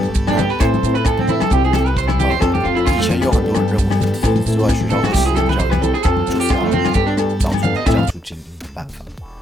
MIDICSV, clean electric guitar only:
0, 0, Header, 1, 2, 480
1, 0, Start_track
1, 0, Tempo, 453172
1, 1610, Time_signature, 4, 2, 24, 8
1, 8586, End_track
2, 0, Start_track
2, 0, Title_t, "Clean electric guitar"
2, 0, Program_c, 0, 27
2, 296, Note_on_c, 0, 62, 78
2, 394, Note_on_c, 0, 67, 87
2, 406, Note_off_c, 0, 62, 0
2, 527, Note_off_c, 0, 67, 0
2, 532, Note_on_c, 0, 71, 85
2, 633, Note_off_c, 0, 71, 0
2, 633, Note_on_c, 0, 72, 93
2, 1002, Note_off_c, 0, 72, 0
2, 1006, Note_on_c, 0, 71, 81
2, 1123, Note_off_c, 0, 71, 0
2, 1123, Note_on_c, 0, 69, 80
2, 1251, Note_off_c, 0, 69, 0
2, 1261, Note_on_c, 0, 60, 60
2, 1368, Note_off_c, 0, 60, 0
2, 1369, Note_on_c, 0, 64, 80
2, 1494, Note_off_c, 0, 64, 0
2, 1500, Note_on_c, 0, 69, 90
2, 1604, Note_off_c, 0, 69, 0
2, 1604, Note_on_c, 0, 67, 83
2, 1731, Note_off_c, 0, 67, 0
2, 1744, Note_on_c, 0, 68, 78
2, 1841, Note_off_c, 0, 68, 0
2, 1845, Note_on_c, 0, 69, 85
2, 1980, Note_off_c, 0, 69, 0
2, 1980, Note_on_c, 0, 71, 82
2, 2087, Note_off_c, 0, 71, 0
2, 2096, Note_on_c, 0, 72, 95
2, 2199, Note_off_c, 0, 72, 0
2, 2204, Note_on_c, 0, 64, 61
2, 2318, Note_off_c, 0, 64, 0
2, 2324, Note_on_c, 0, 67, 91
2, 2437, Note_on_c, 0, 72, 99
2, 2450, Note_off_c, 0, 67, 0
2, 2547, Note_off_c, 0, 72, 0
2, 2551, Note_on_c, 0, 69, 76
2, 2683, Note_off_c, 0, 69, 0
2, 2688, Note_on_c, 0, 67, 79
2, 2791, Note_on_c, 0, 65, 82
2, 2800, Note_off_c, 0, 67, 0
2, 2915, Note_on_c, 0, 64, 73
2, 2924, Note_off_c, 0, 65, 0
2, 3023, Note_on_c, 0, 65, 92
2, 3033, Note_off_c, 0, 64, 0
2, 3155, Note_on_c, 0, 57, 73
2, 3159, Note_off_c, 0, 65, 0
2, 3228, Note_off_c, 0, 57, 0
2, 5192, Note_on_c, 0, 69, 101
2, 5324, Note_off_c, 0, 69, 0
2, 5336, Note_on_c, 0, 66, 87
2, 5427, Note_off_c, 0, 66, 0
2, 5432, Note_on_c, 0, 67, 82
2, 5564, Note_off_c, 0, 67, 0
2, 5569, Note_on_c, 0, 68, 86
2, 5668, Note_off_c, 0, 68, 0
2, 5672, Note_on_c, 0, 69, 93
2, 5804, Note_off_c, 0, 69, 0
2, 5818, Note_on_c, 0, 71, 97
2, 5916, Note_off_c, 0, 71, 0
2, 5920, Note_on_c, 0, 72, 89
2, 6045, Note_off_c, 0, 72, 0
2, 6045, Note_on_c, 0, 71, 85
2, 6163, Note_off_c, 0, 71, 0
2, 6163, Note_on_c, 0, 69, 104
2, 6289, Note_off_c, 0, 69, 0
2, 6293, Note_on_c, 0, 68, 83
2, 6395, Note_off_c, 0, 68, 0
2, 6395, Note_on_c, 0, 69, 107
2, 6770, Note_off_c, 0, 69, 0
2, 6780, Note_on_c, 0, 67, 80
2, 6887, Note_off_c, 0, 67, 0
2, 6895, Note_on_c, 0, 65, 85
2, 7016, Note_off_c, 0, 65, 0
2, 7027, Note_on_c, 0, 57, 58
2, 7129, Note_on_c, 0, 60, 95
2, 7131, Note_off_c, 0, 57, 0
2, 7254, Note_off_c, 0, 60, 0
2, 7260, Note_on_c, 0, 65, 94
2, 7351, Note_off_c, 0, 65, 0
2, 7355, Note_on_c, 0, 67, 92
2, 7482, Note_on_c, 0, 62, 90
2, 7487, Note_off_c, 0, 67, 0
2, 7554, Note_off_c, 0, 62, 0
2, 8080, Note_on_c, 0, 77, 109
2, 8210, Note_off_c, 0, 77, 0
2, 8225, Note_on_c, 0, 75, 95
2, 8327, Note_off_c, 0, 75, 0
2, 8331, Note_on_c, 0, 76, 98
2, 8438, Note_off_c, 0, 76, 0
2, 8442, Note_on_c, 0, 77, 106
2, 8560, Note_off_c, 0, 77, 0
2, 8586, End_track
0, 0, End_of_file